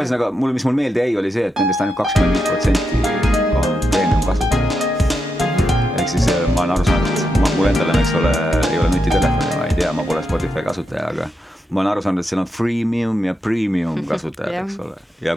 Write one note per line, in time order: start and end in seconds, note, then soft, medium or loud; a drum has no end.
1.56 2.02 G#5 loud
2.04 2.16 G5 medium
2.15 2.31 F1 loud
2.15 3.00 A#3 medium
2.15 3.00 D#4 medium
2.15 3.00 G4 medium
2.15 3.01 G#4 medium
2.15 2.43 D#5 medium
2.15 kick loud
2.15 closed hi-hat medium
2.35 snare medium
2.45 3.00 D#5 loud
2.45 closed hi-hat medium
2.65 2.73 G#1 medium
2.65 kick medium
2.65 closed hi-hat medium
2.75 snare loud
2.75 closed hi-hat medium
2.94 3.02 A#1 loud
3.03 3.22 G3 medium
3.03 3.22 A#3 medium
3.03 3.22 D#4 medium
3.03 3.23 G#4 medium
3.03 3.34 F5 medium
3.03 closed hi-hat medium
3.23 3.32 G#1 medium
3.23 4.31 G#3 medium
3.23 4.31 A#3 medium
3.23 4.31 D#4 medium
3.23 4.31 G#4 medium
3.23 kick medium
3.23 closed hi-hat medium
3.33 3.64 D#5 medium
3.33 closed hi-hat medium
3.53 3.61 C2 medium
3.63 3.93 C5 medium
3.63 closed hi-hat medium
3.82 3.91 A#1 medium
3.82 closed hi-hat medium
3.92 4.42 G#5 medium
3.92 snare loud
3.92 closed hi-hat medium
4.12 4.20 G#1 medium
4.12 kick medium
4.22 4.37 G#1 medium
4.22 closed hi-hat medium
4.41 4.50 A1 medium
4.41 4.52 G5 medium
4.41 closed hi-hat medium
4.51 4.67 A#1 loud
4.51 5.35 D3 medium
4.51 5.36 A#3 medium
4.51 5.36 C4 medium
4.51 5.36 G#4 medium
4.51 4.79 D#5 medium
4.51 closed hi-hat medium
4.70 snare medium
4.80 5.35 D#5 loud
4.80 closed hi-hat medium
5.00 5.08 C2 medium
5.00 kick medium
5.00 closed hi-hat medium
5.10 snare loud
5.10 closed hi-hat medium
5.39 5.57 D3 medium
5.39 5.57 A#3 medium
5.39 5.58 C4 medium
5.39 5.58 G#4 medium
5.39 5.70 F5 medium
5.39 muted fingered electric bass stroke soft
5.39 closed hi-hat medium
5.58 5.67 A#1 medium
5.58 6.66 D3 medium
5.58 6.66 A#3 medium
5.58 6.66 C4 medium
5.58 6.67 F4 medium
5.58 kick medium
5.58 closed hi-hat medium
5.69 5.85 A#2 loud
5.69 5.96 G5 medium
5.69 kick medium
5.69 closed hi-hat medium
5.98 6.04 F5 medium
5.98 muted fingered electric bass stroke soft
5.98 closed hi-hat medium
6.17 6.26 A#2 medium
6.17 kick medium
6.17 closed hi-hat medium
6.22 6.28 C#5 medium
6.28 6.73 D5 medium
6.28 muted fingered electric bass stroke soft
6.28 snare loud
6.28 closed hi-hat medium
6.47 6.55 A#1 medium
6.57 closed hi-hat medium
6.76 6.85 E1 medium
6.76 closed hi-hat medium
6.87 7.02 F1 loud
6.87 7.71 D#3 medium
6.87 7.71 G#3 medium
6.87 7.71 A#3 medium
6.87 7.71 G4 loud
6.87 kick loud
6.87 closed hi-hat medium
7.05 muted clean electric guitar stroke soft
7.05 snare medium
7.16 7.30 G#3 medium
7.16 closed hi-hat medium
7.35 7.44 G#1 medium
7.35 7.43 C4 medium
7.35 kick medium
7.35 closed hi-hat medium
7.45 snare loud
7.45 closed hi-hat medium
7.64 7.73 A#1 medium
7.64 7.72 C4 medium
7.75 7.93 D#3 medium
7.75 7.93 G#3 medium
7.75 7.93 A#3 medium
7.75 7.93 G4 medium
7.75 muted clean electric guitar stroke soft
7.75 closed hi-hat medium
7.94 8.03 G#1 medium
7.94 9.01 D#3 medium
7.94 9.01 G#3 medium
7.94 8.02 A#3 medium
7.94 9.02 A#3 medium
7.94 9.02 A#4 loud
7.94 kick medium
7.94 closed hi-hat medium
8.04 closed hi-hat medium
8.23 8.32 C2 medium
8.23 8.31 C4 medium
8.34 muted clean electric guitar stroke soft
8.34 closed hi-hat medium
8.53 8.61 A#1 loud
8.53 8.61 D#4 medium
8.53 closed hi-hat medium
8.62 8.77 F4 medium
8.62 9.13 G#5 loud
8.62 snare loud
8.62 closed hi-hat medium
8.82 8.91 G#1 medium
8.82 kick medium
8.92 9.08 G#1 medium
8.92 muted clean electric guitar stroke soft
8.92 closed hi-hat medium
9.10 9.20 A1 medium
9.10 9.19 D#4 medium
9.10 9.52 G5 loud
9.10 closed hi-hat soft
9.22 9.38 A#1 loud
9.22 10.06 D3 medium
9.22 9.36 A#3 medium
9.22 10.06 A#3 medium
9.22 10.06 C4 medium
9.22 10.06 G#4 medium
9.22 closed hi-hat medium
9.41 snare medium
9.50 10.06 D#5 medium
9.50 muted clean electric guitar stroke soft
9.50 closed hi-hat medium
9.70 9.79 D2 medium
9.70 9.78 C4 medium
9.70 kick loud
9.70 closed hi-hat medium
9.81 muted clean electric guitar stroke soft
9.81 snare loud
9.81 closed hi-hat medium
9.99 10.08 C4 medium
10.09 10.28 D3 medium
10.09 10.28 A#3 medium
10.09 10.28 C4 medium
10.09 10.24 D4 medium
10.09 10.28 G#4 medium
10.09 11.23 F5 medium
10.09 muted fingered electric bass stroke soft
10.09 closed hi-hat medium
10.29 10.38 C2 medium
10.29 10.38 D3 medium
10.29 10.38 A#3 medium
10.29 10.39 C4 medium
10.29 10.40 G#4 medium
10.29 kick medium
10.29 closed hi-hat medium
10.39 10.55 C3 loud
10.39 11.51 D3 medium
10.39 11.52 A#3 medium
10.39 11.52 C4 medium
10.39 11.52 F4 medium
10.39 muted clean electric guitar stroke soft
10.39 kick medium
10.39 closed hi-hat medium
10.69 10.83 A#3 medium
10.69 muted fingered electric bass stroke soft
10.69 closed hi-hat medium
10.88 10.96 C3 loud
10.88 10.96 C4 medium
10.88 kick medium
10.88 closed hi-hat medium
10.98 muted clean electric guitar stroke soft
10.98 snare loud
10.98 closed hi-hat medium
11.17 11.26 C2 medium
11.17 11.25 A#3 medium
11.28 11.42 A#3 medium
11.28 closed hi-hat medium
11.47 11.55 B1 medium
11.47 closed hi-hat medium